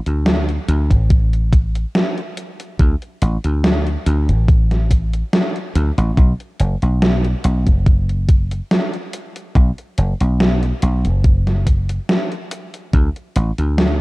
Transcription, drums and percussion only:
0.06 closed hi-hat medium
0.26 snare loud
0.26 closed hi-hat medium
0.49 closed hi-hat soft
0.69 closed hi-hat loud
0.91 kick medium
0.91 closed hi-hat medium
1.10 kick loud
1.10 closed hi-hat medium
1.33 closed hi-hat soft
1.53 kick loud
1.53 closed hi-hat medium
1.75 closed hi-hat medium
1.95 snare loud
1.95 closed hi-hat medium
2.18 closed hi-hat soft
2.37 closed hi-hat loud
2.60 closed hi-hat medium
2.79 kick loud
2.79 closed hi-hat medium
3.02 closed hi-hat soft
3.22 closed hi-hat medium
3.44 closed hi-hat medium
3.64 snare loud
3.64 closed hi-hat medium
3.87 closed hi-hat soft
4.06 closed hi-hat medium
4.29 closed hi-hat medium
4.48 kick loud
4.48 closed hi-hat medium
4.71 snare soft
4.71 closed hi-hat soft
4.91 kick medium
4.91 closed hi-hat medium
5.13 closed hi-hat soft
5.33 snare loud
5.33 closed hi-hat medium
5.56 closed hi-hat soft
5.75 closed hi-hat medium
5.98 closed hi-hat medium
6.17 kick loud
6.17 closed hi-hat medium
6.40 closed hi-hat soft
6.60 closed hi-hat medium
6.82 closed hi-hat medium
7.02 snare loud
7.02 closed hi-hat soft
7.25 closed hi-hat soft
7.44 closed hi-hat medium
7.67 kick medium
7.67 closed hi-hat medium
7.86 kick loud
7.86 closed hi-hat soft
8.09 closed hi-hat soft
8.29 kick loud
8.29 closed hi-hat medium
8.51 closed hi-hat medium
8.71 snare loud
8.71 closed hi-hat soft
8.94 closed hi-hat soft
9.13 closed hi-hat medium
9.36 closed hi-hat medium
9.55 kick loud
9.55 closed hi-hat soft
9.78 closed hi-hat soft
9.98 closed hi-hat medium
10.21 closed hi-hat medium
10.40 snare loud
10.40 closed hi-hat soft
10.63 closed hi-hat soft
10.82 closed hi-hat medium
11.05 closed hi-hat medium
11.24 kick loud
11.24 closed hi-hat soft
11.47 snare soft
11.47 closed hi-hat soft
11.67 kick medium
11.67 closed hi-hat medium
11.89 closed hi-hat soft
12.09 snare loud
12.09 closed hi-hat soft
12.32 closed hi-hat soft
12.51 closed hi-hat medium
12.74 closed hi-hat medium
12.93 kick loud
12.93 closed hi-hat medium
13.16 closed hi-hat soft
13.36 closed hi-hat medium
13.58 closed hi-hat medium
13.78 snare loud
13.78 closed hi-hat medium

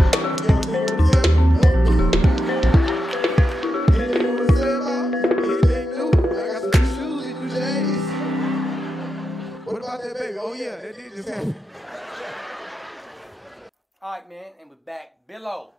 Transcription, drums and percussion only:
0.13 snare loud
0.13 closed hi-hat medium
0.38 closed hi-hat medium
0.49 kick loud
0.63 closed hi-hat medium
0.88 closed hi-hat medium
1.13 kick loud
1.13 closed hi-hat medium
1.24 snare loud
1.63 kick loud
1.63 closed hi-hat medium
2.13 snare loud
2.13 closed hi-hat medium
2.24 kick loud
2.38 closed hi-hat soft
2.63 closed hi-hat medium
2.74 kick loud
2.88 closed hi-hat medium
3.13 closed hi-hat medium
3.24 snare loud
3.38 kick loud
3.63 closed hi-hat medium
3.88 kick loud
4.13 snare medium
4.13 closed hi-hat medium
4.16 snare medium
4.20 snare medium
4.38 closed hi-hat soft
4.49 kick loud
4.63 closed hi-hat medium
4.88 closed hi-hat soft
5.13 closed hi-hat medium
5.24 snare loud
5.31 snare medium
5.38 snare medium
5.44 snare medium
5.63 kick loud
5.63 closed hi-hat medium
6.13 kick loud
6.13 snare loud
6.19 snare medium
6.24 snare medium
6.31 snare medium
6.38 closed hi-hat soft
6.41 closed hi-hat soft
6.44 closed hi-hat soft
6.46 closed hi-hat soft
6.63 closed hi-hat medium
6.74 kick medium
6.74 snare medium
6.74 clap medium

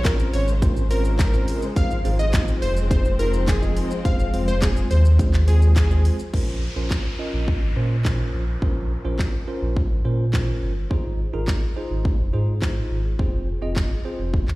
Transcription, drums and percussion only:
0.05 kick loud
0.05 snare medium
0.05 clap loud
0.05 clap medium
0.05 closed hi-hat medium
0.05 shaker medium
0.19 shaker medium
0.34 open hi-hat medium
0.34 shaker medium
0.48 shaker medium
0.62 kick loud
0.62 closed hi-hat medium
0.62 shaker medium
0.76 shaker medium
0.91 open hi-hat medium
0.91 shaker medium
1.05 shaker medium
1.19 kick loud
1.19 snare medium
1.19 clap loud
1.19 clap medium
1.19 closed hi-hat medium
1.19 shaker medium
1.34 shaker soft
1.48 open hi-hat medium
1.48 shaker medium
1.62 shaker medium
1.76 kick loud
1.76 closed hi-hat medium
1.76 shaker medium
1.91 shaker soft
2.05 open hi-hat medium
2.05 shaker soft
2.19 shaker medium
2.33 kick loud
2.33 snare medium
2.33 clap loud
2.33 clap medium
2.33 closed hi-hat medium
2.33 shaker medium
2.48 shaker medium
2.62 open hi-hat medium
2.62 shaker medium
2.77 shaker medium
2.91 kick loud
2.91 closed hi-hat medium
2.91 shaker medium
3.05 shaker medium
3.19 open hi-hat medium
3.19 shaker medium
3.33 shaker medium
3.48 kick loud
3.48 snare loud
3.48 clap loud
3.48 clap medium
3.48 closed hi-hat medium
3.48 shaker medium
3.62 shaker soft
3.77 open hi-hat medium
3.77 shaker medium
3.91 shaker medium
4.05 kick loud
4.05 closed hi-hat medium
4.05 shaker medium
4.19 shaker medium
4.34 open hi-hat medium
4.34 shaker soft
4.48 shaker medium
4.62 kick loud
4.62 snare medium
4.62 clap loud
4.62 clap medium
4.62 closed hi-hat medium
4.62 shaker medium
4.77 shaker medium
4.91 open hi-hat medium
4.91 shaker medium
5.05 shaker medium
5.19 kick loud
5.19 closed hi-hat medium
5.19 shaker medium
5.34 clap medium
5.34 shaker medium
5.48 open hi-hat medium
5.48 shaker medium
5.62 shaker medium
5.76 kick loud
5.76 snare medium
5.76 clap loud
5.76 closed hi-hat medium
5.76 shaker medium
5.91 shaker soft
6.05 open hi-hat medium
6.05 shaker medium
6.19 shaker medium
6.34 kick loud
6.34 crash medium
6.91 kick loud
6.91 snare medium
6.91 clap loud
7.48 kick loud
8.05 kick loud
8.05 snare medium
8.05 clap loud
8.62 kick loud
9.19 kick loud
9.19 snare medium
9.19 clap loud
9.77 kick loud
10.33 kick loud
10.33 snare medium
10.33 clap loud
10.91 kick loud
11.48 kick loud
11.48 snare medium
11.48 clap loud
12.05 kick loud
12.62 kick loud
12.62 snare medium
12.62 clap loud
13.19 kick loud
13.76 kick loud
13.76 snare medium
13.76 clap loud
14.34 kick loud
14.48 clap medium

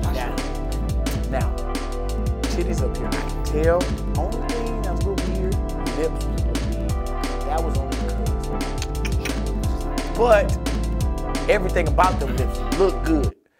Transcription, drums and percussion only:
0.03 kick loud
0.03 closed hi-hat medium
0.21 closed hi-hat medium
0.38 snare loud
0.38 closed hi-hat medium
0.55 closed hi-hat medium
0.72 closed hi-hat medium
0.81 high conga medium
0.89 kick loud
0.89 closed hi-hat medium
1.06 snare loud
1.06 closed hi-hat medium
1.15 kick medium
1.15 high conga medium
1.24 closed hi-hat medium
1.32 high conga medium
1.41 kick loud
1.41 closed hi-hat medium
1.58 closed hi-hat medium
1.75 snare loud
1.75 closed hi-hat medium
1.92 closed hi-hat medium
2.09 closed hi-hat medium
2.18 high conga medium
2.26 kick loud
2.26 closed hi-hat medium
2.44 snare loud
2.44 closed hi-hat medium
2.53 high conga medium
2.61 closed hi-hat medium
2.70 high conga loud
2.78 kick loud
2.78 closed hi-hat medium
2.95 closed hi-hat medium
3.04 high conga medium
3.12 snare loud
3.12 closed hi-hat medium
3.29 closed hi-hat medium
3.46 closed hi-hat medium
3.55 high conga medium
3.64 kick loud
3.64 closed hi-hat medium
3.81 snare loud
3.81 closed hi-hat medium
3.90 kick medium
3.90 high conga loud
3.98 closed hi-hat medium
4.07 high conga medium
4.15 kick loud
4.15 closed hi-hat medium
4.32 closed hi-hat medium
4.49 snare loud
4.49 closed hi-hat medium
4.67 closed hi-hat medium
4.84 closed hi-hat medium
4.93 high conga medium
5.01 kick loud
5.01 closed hi-hat medium
5.18 snare loud
5.18 closed hi-hat medium
5.27 high conga medium
5.35 closed hi-hat medium
5.44 high conga medium
5.52 kick loud
5.52 closed hi-hat medium
5.69 closed hi-hat medium
5.87 snare loud
5.87 closed hi-hat medium
6.04 closed hi-hat medium
6.21 closed hi-hat medium
6.30 high conga medium
6.38 kick loud
6.38 closed hi-hat medium
6.55 snare loud
6.55 closed hi-hat medium
6.64 kick medium
6.64 high conga medium
6.72 closed hi-hat medium
6.80 high conga medium
6.89 kick loud
6.89 closed hi-hat loud
7.06 closed hi-hat medium
7.24 snare loud
7.24 closed hi-hat medium
7.41 closed hi-hat medium
7.58 closed hi-hat medium
7.67 high conga medium
7.75 kick loud
7.75 closed hi-hat medium
7.92 snare loud
7.92 closed hi-hat medium
8.01 high conga medium
8.09 closed hi-hat medium
8.18 high conga medium
8.26 kick loud
8.26 closed hi-hat medium
8.44 closed hi-hat medium
8.53 high conga medium
8.61 snare loud
8.61 closed hi-hat loud
8.78 kick medium
8.78 closed hi-hat medium
8.95 closed hi-hat medium
9.03 high conga medium
9.12 kick loud
9.12 closed hi-hat medium
9.29 snare loud
9.29 closed hi-hat loud
9.38 high conga medium
9.46 closed hi-hat medium
9.55 high conga medium
9.64 kick loud
9.64 closed hi-hat medium
9.81 closed hi-hat medium
9.98 snare loud
9.98 closed hi-hat medium
10.15 closed hi-hat medium
10.32 closed hi-hat medium
10.41 high conga medium
10.49 kick loud
10.49 closed hi-hat medium
10.66 snare loud
10.66 closed hi-hat medium
10.75 high conga medium
10.84 closed hi-hat medium
10.92 high conga medium
11.01 kick loud
11.01 closed hi-hat medium
11.18 closed hi-hat medium
11.35 snare loud
11.35 closed hi-hat medium
11.52 closed hi-hat medium
11.69 closed hi-hat medium
11.78 high conga medium
11.86 kick loud
11.86 closed hi-hat medium
12.04 snare loud
12.04 closed hi-hat medium
12.12 kick medium
12.12 high conga medium
12.21 closed hi-hat medium
12.29 high conga medium
12.38 kick loud
12.38 closed hi-hat medium
12.55 closed hi-hat medium
12.72 snare loud
12.72 closed hi-hat medium
12.89 closed hi-hat medium
13.06 closed hi-hat medium
13.15 high conga medium
13.24 kick loud
13.24 closed hi-hat medium

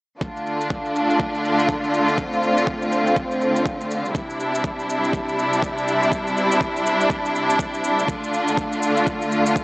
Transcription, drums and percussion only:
0.21 kick loud
0.21 shaker medium
0.37 shaker soft
0.46 shaker soft
0.61 shaker medium
0.70 kick loud
0.70 shaker soft
0.85 shaker soft
0.95 shaker medium
1.10 shaker soft
1.20 kick loud
1.20 shaker soft
1.35 shaker soft
1.45 shaker soft
1.59 shaker medium
1.69 kick loud
1.69 shaker medium
1.84 shaker soft
1.94 shaker medium
2.08 shaker soft
2.18 kick loud
2.18 shaker medium
2.33 shaker soft
2.43 shaker soft
2.57 shaker medium
2.67 kick loud
2.67 shaker soft
2.82 shaker soft
2.92 shaker medium
3.07 shaker soft
3.16 kick loud
3.16 shaker soft
3.31 shaker soft
3.41 shaker soft
3.56 shaker medium
3.66 kick loud
3.66 shaker medium
3.81 shaker soft
3.91 shaker medium
4.05 shaker soft
4.15 kick loud
4.15 shaker medium
4.30 shaker soft
4.40 shaker medium
4.55 shaker medium
4.64 kick loud
4.64 shaker soft
4.79 shaker soft
4.90 shaker medium
5.04 shaker medium
5.13 kick loud
5.13 shaker medium
5.29 shaker soft
5.39 shaker soft
5.53 shaker medium
5.63 kick loud
5.63 shaker medium
5.78 shaker soft
5.88 shaker medium
6.03 shaker soft
6.12 kick loud
6.12 shaker medium
6.27 shaker soft
6.37 shaker soft
6.52 shaker medium
6.61 kick loud
6.61 shaker soft
6.76 shaker soft
6.86 shaker medium
7.01 shaker soft
7.10 kick loud
7.10 shaker medium
7.25 shaker soft
7.35 shaker soft
7.50 shaker medium
7.59 kick loud
7.59 shaker medium
7.74 shaker soft
7.84 shaker medium
7.99 shaker soft
8.08 kick loud
8.08 shaker medium
8.24 shaker soft
8.34 shaker soft
8.48 shaker medium
8.57 kick loud
8.57 shaker soft
8.72 shaker soft
8.82 shaker medium
8.97 shaker soft
9.07 kick loud
9.07 shaker soft
9.22 shaker soft
9.32 shaker soft
9.46 shaker medium
9.56 kick loud
9.56 shaker medium

